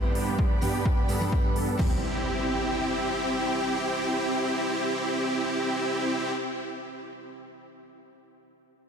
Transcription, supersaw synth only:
Already playing: B3 D4 G4
0.15 B3 D4 G4
0.39 B3 D4 G4
0.62 B3 D4 G4
0.85 B3 D4 B4
1.09 B3 D4 A4
1.44 B3 D4 B4
1.56 B3 D4 A4
1.79 C4 E4 G4

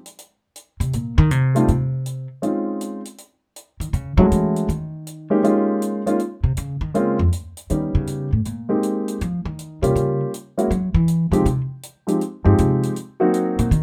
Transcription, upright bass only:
0.80 C3
0.94 A#2
1.18 D#3
1.31 C3
1.69 C3
3.80 D#3
3.93 C#3
4.18 F#3
4.32 E3
4.69 D#3
6.44 C3
6.58 C#3
6.81 D#3
6.95 C#3
7.19 F2
7.71 D#3
7.95 C#3
8.33 A2
8.46 A#2
9.22 F3
9.45 D#3
9.83 C3
9.96 C#3
10.71 F#3
10.94 E3
11.32 C#3
11.46 C3
12.46 G2
12.59 C3
13.59 A#2
13.71 D#3

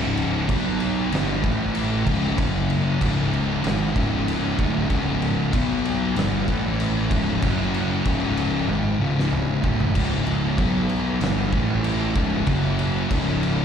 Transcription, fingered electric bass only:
Already playing: C#1
0.49 B1
1.11 G1
1.44 A1
2.06 C#1
2.38 F#1
3.01 C#1
3.64 G#1
3.96 C#1
4.59 D1
4.90 C#1
5.53 B1
6.16 G1
6.48 A1
7.11 C#1
7.43 F#1
8.06 C#1
8.69 G#1
9.00 C#1
9.64 D1
9.95 C#1
10.58 B1
11.19 G1
11.53 A1
12.15 C#1
12.47 F#1
13.10 C#1

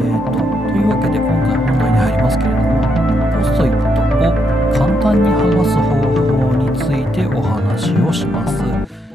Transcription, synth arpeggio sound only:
0.01 A2
0.14 A2
0.27 C3
0.39 E3
0.52 A3
0.65 A2
0.78 A2
0.91 C3
1.04 E3
1.16 A3
1.29 A2
1.42 A2
1.55 C3
1.68 E3
1.80 A3
1.93 A2
2.06 A2
2.19 C3
2.32 E3
2.45 A3
2.57 A2
2.70 A2
2.83 C3
2.96 E3
3.09 A3
3.21 A2
3.34 A2
3.47 C3
3.59 E3
3.72 A3
3.85 A2
3.98 A2
4.11 C3
4.24 E3
4.36 A3
4.49 A2
4.62 A2
4.75 C3
4.88 E3
5.01 A3
5.14 A2
5.26 A2
5.39 C3
5.52 E3
5.65 A3
5.78 A2
5.90 A2
6.03 C3
6.16 E3
6.29 A3
6.42 A2
6.55 A2
6.68 C3
6.81 E3
6.93 A3
7.06 A2
7.19 A2
7.32 C3
7.44 G2
7.57 G2
7.70 A#2
7.83 D3
7.96 G3
8.09 G2
8.21 G2
8.34 A#2
8.47 D3
8.60 G3
8.73 G2

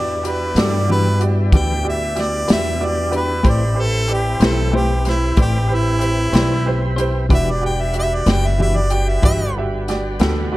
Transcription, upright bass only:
Already playing: E2
0.55 G2
1.52 D2
2.49 E2
3.44 A1
4.40 B1
5.37 A1
6.33 B1
7.30 E1
8.26 F#1
9.23 G1
10.20 D2

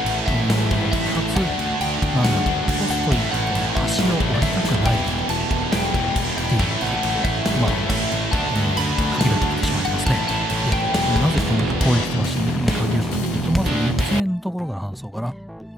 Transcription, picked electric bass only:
0.05 A1
0.28 A1
0.49 A1
0.71 A1
0.93 A1
1.14 A1
1.37 D2
1.58 D2
1.81 D2
2.02 D2
2.24 D2
2.46 D2
2.68 D2
2.89 D2
3.12 A1
3.33 A1
3.55 A1
3.76 A1
3.98 A1
4.20 A1
4.42 A1
4.63 A1
4.86 E1
5.06 E1
5.29 E1
5.51 E1
5.73 E1
5.94 E1
6.16 E1
6.37 E1
6.60 A1
6.82 A1
7.03 A1
7.24 A1
7.48 A1
7.68 A1
7.90 A1
8.12 A1
8.33 D2
8.55 D2
8.77 D2
8.99 D2
9.20 D2
9.42 D2
9.63 D2
9.86 G1
10.07 A1
10.29 A1
10.51 A1
10.73 A1
10.94 E1
11.16 E1
11.37 E1
11.60 E1
11.81 E1
12.04 E1
12.15 E1
12.25 E1
12.36 E1
12.46 E1
12.69 G1
12.78 E1
12.89 E1
13.11 E1
13.21 E1
13.34 E1
13.44 E1
13.66 D2
13.87 E1
13.99 E1
14.10 F#1

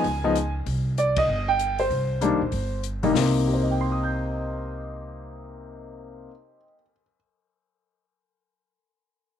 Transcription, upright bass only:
0.04 C#2
0.66 C2
1.28 G1
1.90 C2
2.31 D2
2.42 A#1
2.52 G1
3.14 C2

